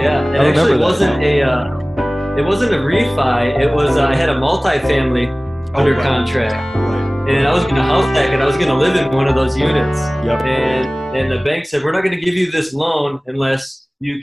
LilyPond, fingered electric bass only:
\new Staff \with { instrumentName = "Fingered electric bass" } { \clef bass \time 6/8 \key c \major \tempo 4. = 63 f,,4. d,4 fis,,8 | g,,4. g,,4 b,,8 | c,4. c,4 e,,8 | f,,4. g,,4 b,,8 |
c,2~ c,8 des,8 | d,2~ d,8 fis,,8 | }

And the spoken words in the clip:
Yeah. It actually wasn't a, uh, it wasn't a refi. It was, uh, I had a multifamily oh, under right. contract. Right. And I was going to house hack it. I was going to live in one of those units. Yep. And and the bank said we're not going to give you this loan unless you